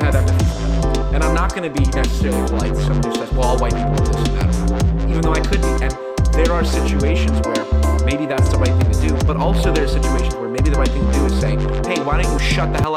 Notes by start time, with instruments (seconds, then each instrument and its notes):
Already playing: ambient pad G4 C5 E5, noise sweep
0.01 tonewheel organ D4 E4 F4 C5, kick
0.12 wobble bass F2, open hi-hat
0.28 closed hi-hat
0.39 wobble bass A1, kick, closed hi-hat, crash
0.82 analog synth bass G1, tonewheel organ C4 E4 G4 A4, closed hi-hat
0.95 snare, closed hi-hat
1.10 analog synth bass A1
1.22 tonewheel organ C4 E4 G4 C5, open hi-hat
1.38 closed hi-hat
1.50 closed hi-hat
1.77 analog synth bass A1, kick, closed hi-hat
1.85 closed hi-hat
1.92 tonewheel organ C4 E4 G4 C5, cross-stick, closed hi-hat
2.04 snare, closed hi-hat
2.21 wobble bass C2
2.32 tonewheel organ C4 E4 G4 A4, open hi-hat
2.47 closed hi-hat
2.60 wobble bass G1, closed hi-hat
2.87 ambient pad F5, cross-stick
3.03 tonewheel organ A#3 F4 G4 A4, closed hi-hat
3.15 snare, closed hi-hat
3.31 analog synth bass G1
3.43 tonewheel organ A#3 F4 G4 A4, cross-stick, snare, open hi-hat
3.58 closed hi-hat
3.70 wobble bass G1, closed hi-hat
3.98 wobble bass G1, tonewheel organ A#3 F4 G4 A4, kick, closed hi-hat
4.06 closed hi-hat
4.13 tonewheel organ A#3 F4 G4 A4, closed hi-hat
4.25 analog synth bass G1, snare, closed hi-hat
4.41 wobble bass A#1, kick
4.53 open hi-hat
4.68 closed hi-hat
4.80 wobble bass A1, kick, closed hi-hat
5.23 analog synth bass G1, tonewheel organ C4 E4 G4 A4, closed hi-hat
5.35 snare, closed hi-hat
5.44 snare
5.51 analog synth bass A1, snare
5.57 ambient pad E5
5.63 tonewheel organ C4 E4 G4 C5, open hi-hat
5.78 closed hi-hat
5.90 closed hi-hat
6.18 analog synth bass A1, kick, closed hi-hat
6.25 closed hi-hat
6.33 tonewheel organ C4 E4 G4 C5, cross-stick, closed hi-hat
6.45 snare, closed hi-hat
6.61 wobble bass C2
6.72 tonewheel organ C4 E4 G4 A4, open hi-hat
6.88 closed hi-hat
7.00 wobble bass D2, closed hi-hat
7.28 cross-stick, closed hi-hat
7.44 tonewheel organ D4 E4 F4 C5, closed hi-hat
7.55 snare, closed hi-hat
7.71 analog synth bass D2
7.83 tonewheel organ D4 E4 F4 C5, cross-stick, snare, open hi-hat
7.99 closed hi-hat
8.11 closed hi-hat
8.38 wobble bass F2, tonewheel organ D4 E4 F4 C5, kick, closed hi-hat
8.46 closed hi-hat
8.53 tonewheel organ D4 E4 F4 A4, closed hi-hat
8.66 snare, closed hi-hat
8.81 kick
8.93 wobble bass E2, open hi-hat
9.09 closed hi-hat
9.20 wobble bass A1, kick, closed hi-hat
9.63 analog synth bass G1, tonewheel organ C4 E4 G4 A4, closed hi-hat
9.76 snare, closed hi-hat
9.91 analog synth bass A1
10.03 tonewheel organ C4 E4 G4 C5, open hi-hat
10.19 closed hi-hat
10.31 closed hi-hat
10.58 analog synth bass A1, kick, closed hi-hat
10.66 closed hi-hat
10.74 tonewheel organ C4 E4 G4 C5, cross-stick, closed hi-hat
10.86 snare, closed hi-hat
11.01 wobble bass C2
11.13 tonewheel organ C4 E4 G4 A4, open hi-hat
11.29 closed hi-hat
11.41 wobble bass G1, closed hi-hat
11.69 cross-stick
11.84 tonewheel organ A#3 F4 G4 A4, closed hi-hat
11.92 ambient pad F5, snare, closed hi-hat
12.12 analog synth bass G1
12.23 tonewheel organ A#3 F4 G4 A4, cross-stick, snare, open hi-hat
12.39 closed hi-hat
12.51 wobble bass G1, closed hi-hat
12.78 wobble bass G1, tonewheel organ A#3 F4 G4 A4, kick, closed hi-hat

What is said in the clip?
have empathy for them. And i'm not going to be necessarily polite to someone who says well all white people are this and that or whatever even though i could be. And there are situations where maybe that's the right thing to do. But also there are situations where maybe the right thing to do is say hey why don't you shut the hell